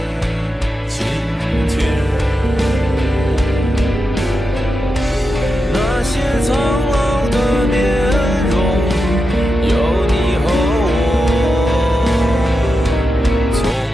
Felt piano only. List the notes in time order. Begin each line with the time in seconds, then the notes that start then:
1.53 A#3
1.83 D#4
2.13 C5
2.43 A#3
2.73 C4
3.03 G4
3.33 D#4
3.63 A#3
3.93 G#4
4.22 F4
4.53 C4
4.83 C4
5.13 G#4
5.42 C5
5.72 F4
6.03 C4
6.33 A#3
6.63 D#4
6.93 D5
7.23 A#3
7.53 D4
7.82 G4
8.12 D#4
8.43 A#3
8.73 G#4
9.04 F4
9.33 A#3
9.63 A#3
9.94 G#4
10.23 F4
10.53 D4
10.83 F4
11.13 A#3
11.43 D#4
11.73 C5
12.03 A#3
12.33 C4
12.63 G4
12.92 D#4
13.23 A#3
13.53 G#4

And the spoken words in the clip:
些苍老的面容有你和我从